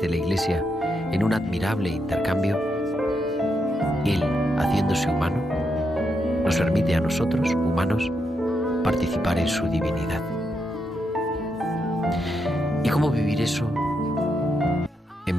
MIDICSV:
0, 0, Header, 1, 2, 480
1, 0, Start_track
1, 0, Tempo, 858369
1, 707, Time_signature, 3, 2, 24, 8
1, 3102, Tempo, 969305
1, 4062, Tempo, 934579
1, 5502, Tempo, 884956
1, 6942, Tempo, 842697
1, 8035, End_track
2, 0, Start_track
2, 0, Title_t, "Grand piano"
2, 0, Program_c, 0, 0
2, 0, Control_c, 0, 64, 127
2, 0, Note_on_c, 0, 45, 32
2, 0, Note_on_c, 0, 52, 25
2, 0, Note_on_c, 0, 60, 30
2, 0, Note_on_c, 0, 64, 30
2, 0, Note_on_c, 0, 69, 30
2, 0, Note_on_c, 0, 72, 55
2, 0, Note_on_c, 0, 76, 50
2, 109, Note_off_c, 0, 64, 0
2, 109, Note_on_c, 0, 64, 32
2, 173, Note_off_c, 0, 69, 0
2, 212, Note_on_c, 0, 79, 59
2, 217, Note_off_c, 0, 72, 0
2, 227, Note_on_c, 0, 69, 32
2, 299, Note_off_c, 0, 64, 0
2, 341, Note_on_c, 0, 64, 32
2, 418, Note_off_c, 0, 69, 0
2, 455, Note_on_c, 0, 77, 57
2, 459, Note_off_c, 0, 79, 0
2, 467, Note_off_c, 0, 52, 0
2, 467, Note_on_c, 0, 52, 32
2, 536, Note_off_c, 0, 64, 0
2, 590, Note_off_c, 0, 60, 0
2, 590, Note_on_c, 0, 60, 29
2, 660, Note_off_c, 0, 52, 0
2, 672, Note_off_c, 0, 45, 0
2, 681, Note_on_c, 0, 45, 37
2, 709, Note_off_c, 0, 60, 0
2, 717, Control_c, 0, 64, 0
2, 721, Note_off_c, 0, 76, 0
2, 797, Control_c, 0, 64, 127
2, 828, Note_on_c, 0, 57, 31
2, 946, Note_on_c, 0, 60, 32
2, 1022, Note_off_c, 0, 57, 0
2, 1069, Note_on_c, 0, 62, 30
2, 1141, Note_off_c, 0, 60, 0
2, 1184, Note_on_c, 0, 76, 69
2, 1186, Note_off_c, 0, 77, 0
2, 1191, Note_on_c, 0, 69, 38
2, 1263, Note_off_c, 0, 62, 0
2, 1311, Note_on_c, 0, 62, 31
2, 1385, Note_off_c, 0, 69, 0
2, 1418, Note_on_c, 0, 74, 62
2, 1429, Note_off_c, 0, 76, 0
2, 1429, Note_on_c, 0, 69, 33
2, 1505, Note_off_c, 0, 62, 0
2, 1560, Note_on_c, 0, 62, 31
2, 1624, Note_off_c, 0, 69, 0
2, 1629, Note_off_c, 0, 74, 0
2, 1643, Note_on_c, 0, 74, 44
2, 1671, Note_on_c, 0, 72, 56
2, 1678, Note_off_c, 0, 74, 0
2, 1689, Note_on_c, 0, 69, 37
2, 1749, Note_off_c, 0, 62, 0
2, 1802, Note_on_c, 0, 62, 36
2, 1872, Note_off_c, 0, 69, 0
2, 1897, Note_on_c, 0, 76, 65
2, 1909, Note_off_c, 0, 72, 0
2, 1913, Note_on_c, 0, 57, 36
2, 1985, Note_off_c, 0, 62, 0
2, 2025, Note_on_c, 0, 60, 35
2, 2098, Note_off_c, 0, 57, 0
2, 2107, Note_off_c, 0, 45, 0
2, 2124, Note_on_c, 0, 77, 55
2, 2135, Note_on_c, 0, 38, 43
2, 2136, Note_off_c, 0, 76, 0
2, 2142, Note_off_c, 0, 60, 0
2, 2152, Control_c, 0, 64, 0
2, 2248, Control_c, 0, 64, 127
2, 2261, Note_on_c, 0, 50, 30
2, 2357, Note_on_c, 0, 74, 64
2, 2368, Note_off_c, 0, 77, 0
2, 2373, Note_on_c, 0, 59, 35
2, 2450, Note_off_c, 0, 50, 0
2, 2490, Note_on_c, 0, 62, 32
2, 2566, Note_off_c, 0, 59, 0
2, 2593, Note_on_c, 0, 79, 71
2, 2604, Note_on_c, 0, 65, 38
2, 2606, Note_off_c, 0, 74, 0
2, 2685, Note_off_c, 0, 62, 0
2, 2728, Note_on_c, 0, 71, 34
2, 2802, Note_off_c, 0, 65, 0
2, 2836, Note_on_c, 0, 77, 51
2, 2844, Note_off_c, 0, 79, 0
2, 2848, Note_on_c, 0, 65, 35
2, 2924, Note_off_c, 0, 71, 0
2, 2968, Note_on_c, 0, 71, 33
2, 3047, Note_off_c, 0, 65, 0
2, 3074, Note_off_c, 0, 38, 0
2, 3077, Note_on_c, 0, 75, 54
2, 3089, Note_on_c, 0, 39, 43
2, 3091, Note_off_c, 0, 77, 0
2, 3096, Note_off_c, 0, 71, 0
2, 3109, Control_c, 0, 64, 0
2, 3197, Control_c, 0, 64, 127
2, 3205, Note_on_c, 0, 51, 28
2, 3308, Note_on_c, 0, 73, 59
2, 3318, Note_on_c, 0, 57, 32
2, 3319, Note_off_c, 0, 75, 0
2, 3397, Note_off_c, 0, 51, 0
2, 3442, Note_on_c, 0, 59, 29
2, 3516, Note_off_c, 0, 57, 0
2, 3542, Note_off_c, 0, 73, 0
2, 3549, Note_on_c, 0, 73, 58
2, 3551, Note_off_c, 0, 39, 0
2, 3562, Note_on_c, 0, 40, 37
2, 3567, Note_off_c, 0, 59, 0
2, 3579, Control_c, 0, 64, 0
2, 3687, Note_on_c, 0, 47, 28
2, 3688, Control_c, 0, 64, 127
2, 3811, Note_on_c, 0, 56, 29
2, 3888, Note_off_c, 0, 47, 0
2, 3926, Note_on_c, 0, 59, 29
2, 4010, Note_off_c, 0, 56, 0
2, 4031, Note_on_c, 0, 71, 47
2, 4043, Note_on_c, 0, 64, 32
2, 4051, Note_off_c, 0, 73, 0
2, 4129, Note_off_c, 0, 59, 0
2, 4169, Note_on_c, 0, 59, 30
2, 4249, Note_off_c, 0, 64, 0
2, 4289, Note_on_c, 0, 64, 31
2, 4370, Note_off_c, 0, 59, 0
2, 4417, Note_on_c, 0, 59, 28
2, 4488, Note_off_c, 0, 64, 0
2, 4522, Note_on_c, 0, 69, 55
2, 4529, Note_off_c, 0, 71, 0
2, 4537, Note_on_c, 0, 64, 30
2, 4612, Note_off_c, 0, 59, 0
2, 4653, Note_on_c, 0, 71, 50
2, 4654, Note_off_c, 0, 69, 0
2, 4661, Note_on_c, 0, 59, 29
2, 4734, Note_off_c, 0, 64, 0
2, 4774, Note_on_c, 0, 72, 55
2, 4782, Note_off_c, 0, 71, 0
2, 4784, Note_on_c, 0, 47, 28
2, 4860, Note_off_c, 0, 59, 0
2, 4904, Note_off_c, 0, 72, 0
2, 4907, Note_on_c, 0, 74, 49
2, 4916, Note_on_c, 0, 56, 27
2, 4982, Note_off_c, 0, 47, 0
2, 5007, Note_off_c, 0, 40, 0
2, 5027, Note_on_c, 0, 76, 48
2, 5030, Note_off_c, 0, 74, 0
2, 5034, Note_off_c, 0, 56, 0
2, 5038, Note_on_c, 0, 45, 38
2, 5040, Control_c, 0, 64, 0
2, 5121, Control_c, 0, 64, 127
2, 5157, Note_on_c, 0, 52, 27
2, 5257, Note_on_c, 0, 72, 58
2, 5266, Note_off_c, 0, 76, 0
2, 5269, Note_on_c, 0, 57, 29
2, 5342, Note_off_c, 0, 52, 0
2, 5390, Note_on_c, 0, 64, 27
2, 5455, Note_off_c, 0, 57, 0
2, 5507, Note_on_c, 0, 57, 34
2, 5577, Note_off_c, 0, 64, 0
2, 5632, Note_on_c, 0, 69, 33
2, 5699, Note_off_c, 0, 57, 0
2, 5748, Note_on_c, 0, 64, 31
2, 5822, Note_off_c, 0, 69, 0
2, 5863, Note_on_c, 0, 69, 30
2, 5941, Note_off_c, 0, 64, 0
2, 5969, Note_on_c, 0, 81, 54
2, 5979, Note_on_c, 0, 64, 31
2, 5982, Note_off_c, 0, 72, 0
2, 6060, Note_off_c, 0, 69, 0
2, 6102, Note_on_c, 0, 57, 29
2, 6177, Note_off_c, 0, 64, 0
2, 6214, Note_on_c, 0, 79, 60
2, 6221, Note_off_c, 0, 81, 0
2, 6227, Note_on_c, 0, 52, 30
2, 6298, Note_off_c, 0, 57, 0
2, 6338, Note_on_c, 0, 57, 29
2, 6419, Note_off_c, 0, 52, 0
2, 6447, Note_on_c, 0, 77, 57
2, 6449, Note_off_c, 0, 45, 0
2, 6453, Note_on_c, 0, 41, 38
2, 6460, Note_off_c, 0, 79, 0
2, 6462, Note_off_c, 0, 57, 0
2, 6478, Control_c, 0, 64, 0
2, 6567, Control_c, 0, 64, 127
2, 6571, Note_on_c, 0, 53, 26
2, 6676, Note_on_c, 0, 74, 57
2, 6690, Note_on_c, 0, 50, 33
2, 6693, Note_off_c, 0, 77, 0
2, 6767, Note_off_c, 0, 53, 0
2, 6814, Note_on_c, 0, 57, 30
2, 6886, Note_off_c, 0, 50, 0
2, 6931, Note_on_c, 0, 65, 35
2, 7011, Note_off_c, 0, 57, 0
2, 7059, Note_on_c, 0, 62, 36
2, 7133, Note_off_c, 0, 65, 0
2, 7182, Note_on_c, 0, 65, 38
2, 7255, Note_off_c, 0, 62, 0
2, 7309, Note_on_c, 0, 62, 32
2, 7373, Note_off_c, 0, 65, 0
2, 7406, Note_on_c, 0, 83, 68
2, 7407, Note_off_c, 0, 74, 0
2, 7420, Note_on_c, 0, 65, 36
2, 7493, Note_off_c, 0, 62, 0
2, 7534, Note_on_c, 0, 57, 34
2, 7608, Note_off_c, 0, 65, 0
2, 7640, Note_on_c, 0, 76, 55
2, 7649, Note_off_c, 0, 83, 0
2, 7649, Note_on_c, 0, 53, 36
2, 7726, Note_off_c, 0, 57, 0
2, 7782, Note_on_c, 0, 50, 34
2, 7845, Note_off_c, 0, 53, 0
2, 7867, Note_off_c, 0, 41, 0
2, 7888, Note_on_c, 0, 77, 59
2, 7890, Note_off_c, 0, 76, 0
2, 7901, Note_off_c, 0, 50, 0
2, 7903, Note_on_c, 0, 41, 44
2, 7907, Control_c, 0, 64, 0
2, 7998, Control_c, 0, 64, 127
2, 8035, Note_off_c, 0, 41, 0
2, 8035, Note_off_c, 0, 77, 0
2, 8035, End_track
0, 0, End_of_file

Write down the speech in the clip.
de la Iglesia, en un admirable intercambio, Él, haciéndose humano, nos permite a nosotros, humanos, participar en su divinidad. ¿Y cómo vivir eso en